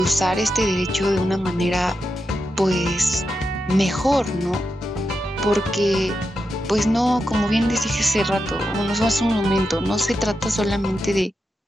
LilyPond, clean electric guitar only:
\new Staff \with { instrumentName = "Clean electric guitar" } { \time 4/4 \key d \major \tempo 4 = 107 r16 d'16 g'16 b'16 a'4. r4. | r8. bes'16 a'8. fis'2~ fis'16~ | fis'16 r8. d''16 g'16 b'16 d''16 cis''8 r16 fis'16 r4 | r4 fis'16 d'16 b16 cis'16 d'16 e'16 fis'16 g'16 fis'16 g'16 a'16 bes'16 |
a'16 d'16 g'16 b'16 a'2. | }